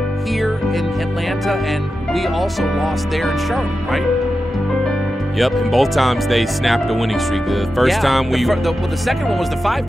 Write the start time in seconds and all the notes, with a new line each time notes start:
Already playing: G1 D3 G3 B3 D4 G4 B4 D5
0.30 G1
0.61 G1 G3 B3 D4 B4
0.95 G1
1.26 A1 D4 D5
1.43 G4 G5
1.60 G1
1.93 D#1
2.08 F4 F5
2.24 E1 E4 E5
2.57 E1 G3 B3 D4 D5
2.91 E1
3.22 E1 D4 D5
3.56 E1
3.88 F1 C4 C5
4.04 B3 B4
4.21 E1
4.54 G1 G3 B3 D4 G4
4.69 C4 C5
4.86 D4 D5
5.20 G1
5.50 G1 B3 B4
5.83 G1 E4 E5
6.15 G1 D4 D5
6.48 G1 E4 E5
6.64 F4 F5
6.81 A1 E4 E5
7.13 E1 D4 D5
7.47 F1 F3 A3 C4 E4
7.80 F1
8.13 F1
8.45 F1 F3 C4 E4
8.77 F1
9.09 G1 E4 E5
9.25 F4 F5
9.43 F1
9.75 F#1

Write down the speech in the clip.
here in Atlanta, and we also lost there in Charlotte, right? Yep, and both times they snapped a winning streak. The first Yeah, time the we, fir- the, well, the second one was the five